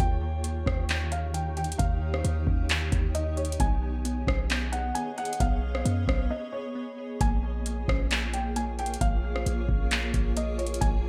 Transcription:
Already playing: C#5
0.00 D#2 D#3 D#4 G4 G5
0.22 D#3
0.44 D#3, closed hi-hat
0.66 D#2 C#4, kick, cross-stick
0.89 D#3, clap, closed hi-hat
1.12 D#3 F5, closed hi-hat
1.34 D#3 G5, closed hi-hat
1.57 G4 G5, closed hi-hat
1.64 closed hi-hat
1.72 closed hi-hat
1.78 D#2 D#3 F5, kick, closed hi-hat
2.02 D#3
2.14 cross-stick
2.24 D#2 D#3, closed hi-hat
2.47 D#2 C#4, kick
2.69 D#3, clap, closed hi-hat
2.92 D#2 D#3, kick, closed hi-hat
3.14 D#3 D#5, closed hi-hat
3.37 G4 C#5, closed hi-hat
3.45 closed hi-hat
3.52 closed hi-hat
3.60 B1 B3 G#4 C#5 D#5 G#5, kick, closed hi-hat
3.82 B3
4.05 B3, closed hi-hat
4.27 B1 C#4, kick, cross-stick
4.50 B3, clap, closed hi-hat
4.72 B3 F#5, closed hi-hat
4.95 B3 G#5, closed hi-hat
5.17 G#4 F#5, closed hi-hat
5.25 closed hi-hat
5.33 closed hi-hat
5.40 B1 B3 F5, kick, closed hi-hat
5.63 B3
5.75 cross-stick
5.85 F#2 B3, closed hi-hat
6.08 B1 C#4, kick, cross-stick
6.30 B3 D#5
6.52 B3 C#5
6.75 B3
6.98 G#4
7.21 A#1 A#3 F4 G#4 C#5 G#5, kick, closed hi-hat
7.43 A#3
7.66 A#3, closed hi-hat
7.88 A#1 C#4, kick, cross-stick
8.11 A#3, clap, closed hi-hat
8.34 A#3 G5, closed hi-hat
8.56 A#3 G#5, closed hi-hat
8.79 A#4 G5, closed hi-hat
8.86 closed hi-hat
8.94 closed hi-hat
9.01 A#1 A#3 F5, kick, closed hi-hat
9.24 A#3
9.36 cross-stick
9.46 A#1 A#3, closed hi-hat
9.69 A#1 C#4, kick
9.91 A#3, clap, closed hi-hat
10.14 A#1 A#3, kick, closed hi-hat
10.36 A#3 D#5, closed hi-hat
10.58 A#4 C#5, closed hi-hat
10.67 closed hi-hat
10.74 closed hi-hat
10.81 A#1 A#3 G#5, kick, closed hi-hat
11.05 A#3

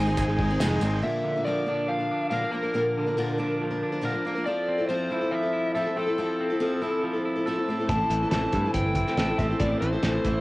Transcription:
Already playing: G#1 G#2 D#3 C4 D#4 G#4 C5 G#5
0.07 G#3 C4 D#4 G#4, tambourine
0.17 G#1 G#4, kick, open hi-hat, tambourine
0.28 G#3 C4 D#4 G#4, snare, tambourine
0.38 G#1 G#3 C4 D#4 G#4, kick
0.50 G#3 C4 D#4 G#4, tambourine
0.60 F1 G#2 D#3 G#3 C4 D#4 G#4, snare, open hi-hat, tambourine
0.80 G#1 G#3 C4 D#4 G#4, tambourine
1.02 A#2 D3 F3 A#3 D4 A#4 E5
1.24 D3
1.36 F3 A#3 D4 A#4
1.45 A#2 D3 F3 A#3 D4 A#4 D5
1.66 F3 A#3 D4 A#4
1.88 F3 F5
1.99 F3 A#3 D4 A#4
2.12 D4
2.30 A#2 D3 F3 A#3 D4 A#4 F5
2.42 F3 A#3 D4 A#4
2.51 F3 A#3 D4 A#4
2.63 F3 A#3 D4 A#4
2.74 A#2 D3 F3 A#3 D4 A#4
2.97 D3
3.06 F3 A#3 D4 A#4
3.17 A#2 D3 F3 A#3 D4 A#4
3.38 F3 A#3 D4 A#4
3.62 F3
3.70 F3 A#3 D4 A#4
3.83 D4
3.92 F3 A#3 D4 A#4
4.01 A#2 D3 F3 A#3 D4 A#4
4.13 F3 A#3 D4 A#4
4.25 F3 A#3 D4 A#4
4.35 F3 A#3 D4 A#4
4.46 F3 C4 E4 A4 D5
4.68 C4
4.78 C4 E4 A4
4.89 F3 C4 E4 A4 C5
5.10 F3 C4 E4 A4
5.21 C4 E4 A4
5.31 F3 E5
5.43 C4 E4 A4
5.53 E4
5.75 F3 C4 E4 A4 E5
5.86 C4 E4 A4
5.96 F3 C4 E4 A4
6.07 C4 E4 A4
6.18 F3 C4 E4 A4
6.41 C4
6.50 C4 E4 A4
6.60 F3 C4 E4 A4
6.81 F3 C4 E4 A4
7.03 F3
7.13 C4 E4 A4
7.25 E4
7.36 C4 E4 A4
7.47 F3 C4 E4 A4
7.57 C4 E4 A4
7.68 A2 A3 C4 E4 A4
7.80 A3 C4 E4 A4
7.87 A1 A2 E3 E4 A4 C5 A5, kick, closed hi-hat
7.91 A3 C4 E4 A4
8.10 A1 E3, closed hi-hat
8.23 A3 C4 E4 A4
8.31 A1 A2 E3 A3 C4 E4 A4 A5, snare, closed hi-hat
8.53 G2 A3 C4 E4 A4, kick, closed hi-hat
8.65 A3 C4 E4 A4
8.74 G1 E3 G5, kick, closed hi-hat
8.86 A3 C4 E4 A4
8.95 E4, kick, closed hi-hat
9.07 A3 C4 E4 A4, snare
9.17 A1 A2 E3 A3 C4 E4 A4, snare, closed hi-hat
9.29 A3 C4 E4 A4
9.38 A1 A3 C4 E4 E5, kick, closed hi-hat
9.42 A4
9.50 A3 C4 E4 A4
9.60 A1 A2 E3 A3 C4 E4 A4 D5, kick, closed hi-hat
9.81 A1 E3 C5, closed hi-hat
9.92 A3 C4 E4 A4
10.02 A1 A2 E3 A3 C4 E4 A4, snare, closed hi-hat
10.24 A1 A3 C4 E4 A4, kick, closed hi-hat

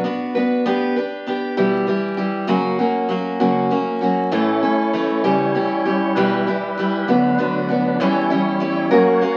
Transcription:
0.04 B3 D4 F#4 B4
0.35 B3 D4 F#4 B4
0.66 B3 D4 G4 B4
0.96 D4 G4 B4
1.27 B3 D4 G4 B4
1.57 E2 B2 E3 G3 E4 G4
1.87 E3 G3 E4 G4
2.17 E3 G3 E4 G4
2.47 F#2 C#3 F#3 A#3 C#4 F#4
2.79 F#3 A#3 C#4 F#4
3.09 F#3 A#3 C#4 F#4
3.40 F#2 C#3 F#3 A#3 C#4 F#4
3.70 F#3 A#3 C#4 F#4
4.01 F#3 A#3 C#4 F#4
4.31 A2 E3 A3 C#4 E4 A4 C#5
4.62 A3 C#4 A4
4.93 E3 A3 C#4 A4
5.24 C#3 E3 G3 C#4 G4
5.55 E3 G3 C#4 G4
5.85 G3 C#4 G4
6.15 E2 B2 E3 G3 E4 G4 B4
6.47 E3 G3 E4 G4
6.78 E3 G3 E4 G4
7.07 D2 D3 F#3 B3 D4 F#4
7.38 D3 B3 D4 F#4
7.69 B3 D4 F#4
8.00 E2 E3 G3 C#4 E4 G4 C#5
8.30 G3 C#4 E4 G4
8.60 G3 C#4 E4 G4
8.90 F#3 A#3 C#4 F#4 A#4
9.21 A#3 C#4 F#4 A#4

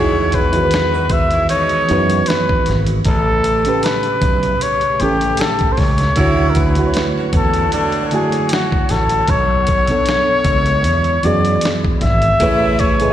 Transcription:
Already playing: E2 B2 E3 G#3 B3 D#4 E4 F#4 G#4 C#5
0.32 B4, kick, closed hi-hat
0.53 D#3 E3 B3 F#4, closed hi-hat
0.57 A#4
0.63 B4
0.71 snare, closed hi-hat
0.93 F#3 D#4 F#4
1.10 E5, kick, closed hi-hat
1.31 B2 G#3 E4, closed hi-hat
1.49 B2 G#3 D#4 C#5, closed hi-hat
1.69 closed hi-hat
1.88 F#2 E3 B3 D#4 F#4, closed hi-hat
1.92 B4
2.10 closed hi-hat
2.26 B4, closed hi-hat
2.30 snare
2.49 kick
2.66 G#1, snare, closed hi-hat
2.87 closed hi-hat
3.05 A1 C#3 A3 G4 A4, kick, closed hi-hat
3.44 closed hi-hat
3.65 A2 A3 C#4 G4, closed hi-hat
3.69 B4
3.83 B4, snare, closed hi-hat
4.03 closed hi-hat
4.22 B1, kick, closed hi-hat
4.43 closed hi-hat
4.61 C#5, closed hi-hat
4.81 closed hi-hat
5.00 A1 A2 A3 C#4 G4, closed hi-hat
5.04 A4
5.21 closed hi-hat
5.37 A4, closed hi-hat
5.41 snare
5.59 kick, closed hi-hat
5.72 C5
5.77 C#2 C#5, kick, snare, open hi-hat
5.98 snare, closed hi-hat
6.16 D2 C#3 D3 F#3 A3 E4 F#4 C#5, kick, closed hi-hat
6.20 F#4 C#5
6.50 A#4
6.55 B4, kick, closed hi-hat
6.75 D3 A3 E4 F#4, closed hi-hat
6.80 B4
6.87 C#5
6.94 snare, closed hi-hat
7.16 D3 C#4 F#4
7.33 E2 A4, kick, closed hi-hat
7.54 E3 C#4 E4, closed hi-hat
7.72 A2 F#3 D4 A4, closed hi-hat
7.92 closed hi-hat
8.07 A4
8.11 D3 A3 E4 F#4 G#4, closed hi-hat
8.16 G#5
8.32 closed hi-hat
8.49 F#4, closed hi-hat
8.53 snare
8.72 kick
8.89 A1 A4, snare, closed hi-hat
9.09 closed hi-hat
9.28 B1 B3 A4 C#5, kick, closed hi-hat
9.67 kick, closed hi-hat
9.87 B2 B3 D4 A4, closed hi-hat
9.92 C#5
10.06 snare, closed hi-hat
10.45 C#2, kick, closed hi-hat
10.66 closed hi-hat
10.84 E2 G#3 E4, closed hi-hat
11.04 closed hi-hat
11.23 F#2 E3 B3 F#4 G#4 D5, closed hi-hat
11.27 D5
11.45 closed hi-hat
11.61 closed hi-hat
11.65 snare
11.85 kick
12.01 G#1 E5, kick, snare, closed hi-hat
12.22 closed hi-hat
12.40 A1 A2 C#3 A3 E4 G#4 B4 C#5 G#5, kick, closed hi-hat
12.79 C#5, kick, closed hi-hat
13.00 A2 A3 G#4 B4, closed hi-hat
13.04 D#5

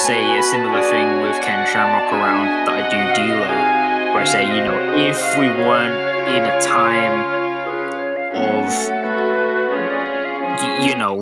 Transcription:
Already playing: F#4
0.03 B2 B4 G#5
0.38 B5
0.54 A5
0.71 D4 F#4 G#4 D5 G#5
1.08 C#5
1.40 D5 F#5
1.74 A5
2.09 D4 F#4 G#4 E5 G#5
2.44 D#5
2.77 C3 F#4 F#5
3.11 F5
3.30 D#5
3.47 D#4 F#4 G#4 F5 G#5
3.82 D#5
4.17 C5 F5
4.51 D#5
4.68 C#5
4.85 D#4 F#4 G#4 C5 D#5
5.19 F5
5.38 D#5
5.55 C#3 C#5 F5
6.26 C#4 F4 G#4
7.64 C#4 F4 G#4 B4
7.99 C#5
8.17 F5
8.30 F#2 C#4 F#4 A4 F#5
8.34 F#2 B3 A4
8.68 A3
9.03 C#2 F#4 B4
9.38 F#4
9.69 B3 C#4 G#4
9.73 F2 F4 C#5
9.90 D5
10.07 C#5
10.25 F5
10.40 F3 C#4 G#4 G#5
10.77 B3

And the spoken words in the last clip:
say a similar thing with Ken Shamrock around that I do D'Lo, where I say, Mm. you know, if we weren't in a time of you know